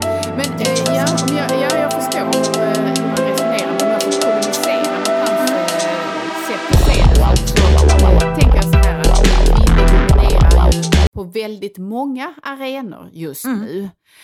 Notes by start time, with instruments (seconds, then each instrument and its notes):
Already playing: riser
0.02 ambient pad A2 E3 C4 G4, grand piano E5, closed hi-hat
0.23 closed hi-hat
0.44 closed hi-hat
0.65 grand piano C5, open hi-hat
0.76 shaker
0.86 grand piano E5, closed hi-hat
1.07 closed hi-hat, shaker
1.18 shaker
1.28 closed hi-hat
1.49 grand piano C5, closed hi-hat
1.70 grand piano E5, closed hi-hat
1.91 closed hi-hat
2.12 closed hi-hat
2.33 grand piano C5, open hi-hat
2.44 shaker
2.54 grand piano E5, closed hi-hat
2.75 closed hi-hat
2.96 closed hi-hat
3.17 grand piano C5, closed hi-hat
3.38 ambient pad G2 D3 B3, grand piano E5, closed hi-hat
3.59 closed hi-hat
3.80 grand piano E5, closed hi-hat
4.01 open hi-hat
4.12 shaker
4.21 grand piano E5, closed hi-hat
4.43 closed hi-hat, shaker
4.53 shaker
4.63 grand piano E5, closed hi-hat
4.84 closed hi-hat
5.05 grand piano E5, closed hi-hat
5.26 grand piano E5, closed hi-hat
5.47 grand piano E5, closed hi-hat
5.68 grand piano E5, open hi-hat
5.79 shaker
6.73 wobble bass E1, ambient pad E3 E4 G4 B4, kick, closed hi-hat, crash, impact
6.94 wobble bass E1, closed hi-hat
7.05 kick
7.15 wobble bass B1, closed hi-hat
7.36 open hi-hat
7.47 shaker
7.57 wobble bass D2, snare, clap, closed hi-hat
7.78 closed hi-hat, shaker
7.89 synth stab G4 B4 E5, shaker
7.99 closed hi-hat
8.20 synth stab G4 B4 E5, closed hi-hat
8.41 wobble bass E1, kick, closed hi-hat
8.62 closed hi-hat
8.73 synth stab G4 B4 E5, kick
8.83 closed hi-hat
9.04 wobble bass E1, open hi-hat
9.15 shaker
9.25 snare, clap, closed hi-hat
9.46 wobble bass D#1, closed hi-hat
9.57 kick
9.67 detuned saw bass E1, closed hi-hat
9.78 synth stab G4 B4 E5
9.88 closed hi-hat
10.09 wobble bass E1, ambient pad A4, kick, closed hi-hat
10.30 wobble bass E1, closed hi-hat
10.41 kick
10.51 wobble bass B1, closed hi-hat
10.72 open hi-hat
10.83 shaker
10.93 wobble bass D2, snare, clap, closed hi-hat